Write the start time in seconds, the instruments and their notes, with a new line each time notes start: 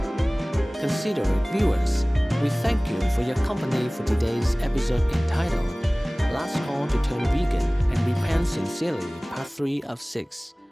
Already playing: upright piano G#3 C4 D#4 G4, harp C4 D#4 F4 F5, string section D#4 F4, synth texture A#4, electric slide guitar C5
0.03 shaker
0.18 analog synth bass F1, electric slide guitar D5, kick, ride, shaker
0.38 snare, shaker
0.53 upright piano G#3 C4 D#4, harp F4, kick, ride, shaker
0.58 upright piano G#4
0.74 harp C4, electric slide guitar D#5, ride, triangle, shaker
0.88 upright piano G#3 C4 D#4, harp C5, snare, ride, shaker
0.92 upright piano G4
1.09 harp F4, shaker
1.23 analog synth bass G#1, upright piano G#3 C4 D#4, harp F4, ride, shaker
1.28 upright piano A#4
1.45 electric slide guitar F5, shaker
1.56 upright piano G#3 C4, harp F4, string section G#4 D5 A#5, kick, ride
1.60 analog synth bass A#1, upright piano D4, electric slide guitar F5, shaker
1.65 upright piano F4
1.80 shaker
1.95 harp F4, ride, shaker
2.15 harp D4, electric slide guitar D#5, kick, shaker
2.30 analog synth bass A#2, electric slide guitar D5, harp F5, snare, ride, shaker
2.50 harp F4, snare, triangle, shaker
2.64 analog synth bass A#1, upright piano G#3 C4 D4, kick, ride, shaker
2.69 upright piano F4
2.86 snare, shaker
3.01 analog synth bass A#1, electric slide guitar F5, ride, shaker
3.22 shaker
3.35 upright piano G#3 C4 D4, harp F4, kick, ride, shaker
3.40 upright piano G4
3.56 harp C4, snare, shaker
3.71 upright piano G#3 C4 D4, harp C5, snare, ride, shaker
3.76 upright piano F4
3.92 harp F4, shaker
4.06 analog synth bass D2, upright piano G#3 C4 D4, harp F4, ride, shaker
4.11 upright piano G#4
4.27 ride, triangle, shaker
4.38 analog synth bass D#1, upright piano G3 A#3, harp F4, string section G4 D6, kick, ride
4.43 upright piano D5, shaker
4.48 upright piano F4
4.63 shaker
4.78 harp F4, electric slide guitar A#4, ride, shaker
4.98 harp D#4, kick, shaker
5.12 analog synth bass D#2, harp F5, snare, ride, shaker
5.33 harp F4, snare, triangle, shaker
5.47 analog synth bass D#1, upright piano G3 A#3 D5, shaker
5.52 upright piano F4
5.68 shaker
5.84 analog synth bass D#1, electric slide guitar D5, kick, ride, shaker
6.04 snare, shaker
6.18 upright piano G3 A#3 D4, harp F4, electric slide guitar D#5, kick, ride, shaker
6.23 upright piano G4
6.39 harp C4, ride, triangle, shaker
6.53 upright piano D3 G3 A#3, harp C5, snare, ride, shaker
6.58 upright piano F4
6.74 harp F4, shaker
6.88 analog synth bass G1, upright piano G3 A#3 D4, harp F4, ride, shaker
6.93 upright piano A#4
7.10 shaker
7.20 upright piano G3, electric slide guitar G5
7.24 analog synth bass G1, upright piano A#3 D4, harp F4, string section F5 A#5, electric slide guitar F5, kick, ride, shaker
7.31 upright piano F4
7.45 shaker
7.60 harp F4, ride, shaker
7.80 harp D4, kick, shaker
7.95 analog synth bass G2, harp F5, snare, ride, shaker
8.15 harp F4, snare, triangle, shaker
8.29 analog synth bass G1, upright piano G3 A#3 D4, kick, ride, shaker
8.34 upright piano F4
8.51 snare, shaker
8.65 ride, shaker
8.86 shaker
9.01 harp F4, ride, shaker
9.22 harp C4, snare, shaker
9.36 harp C5, ride, shaker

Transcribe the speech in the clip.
Considerate viewers, we thank you for your company for today's episode entitled Last Call to Turn Vegan and Repent Sincerely, Part 3 of 6